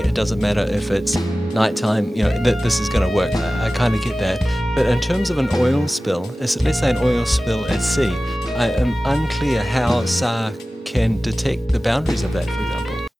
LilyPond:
<<
  \new Staff \with { instrumentName = "Overdriven electric guitar" } { \time 12/8 \key bes \minor \tempo 4. = 55 r2. f''8 des''8 ees''8 f''8 des''8 ees''8 | bes'2 r4 f''8 des''8 ees''8 f''8 des''8 ees''8 | bes'2 r2. bes'8 des''8 | }
  \new Staff \with { instrumentName = "Tonewheel organ" } { \time 12/8 \key bes \minor <aes bes des' aes'>1. | <bes des' aes' bes'>1. | <bes des' aes' bes'>1. | }
  \new Staff \with { instrumentName = "Fingered electric bass" } { \clef bass \time 12/8 \key bes \minor bes,,4. f,8 r4 bes,,4. bes,,4. | bes,,4. f,8 r4 bes,,4. bes,,4. | bes,,4. f,8 r4 bes,,4. bes,,4. | }
  \new DrumStaff \with { instrumentName = "Drums" } \drummode { \time 12/8 <hh bd>8 hh8 hh8 <hh sn>8 hh8 hh8 <hh bd>8 hh8 <hh bd>8 <hh sn>8 hh8 hh8 | <hh bd>8 hh8 hh8 <hh sn>8 hh8 hh8 <hh bd>8 hh8 <hh bd>8 <hh sn>8 hh8 <hh sn>8 | <hh bd>8 hh8 hh8 <hh sn>8 hh8 hh8 <hh bd>8 hh8 <hh bd>8 <hh sn>8 hh8 hh8 | }
>>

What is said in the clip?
It doesn't matter if it's nighttime. You know that this is going to work. I, I kind of get that. But in terms of an oil spill, let's say an oil spill at sea, I am unclear how SAR can detect the boundaries of that. For example.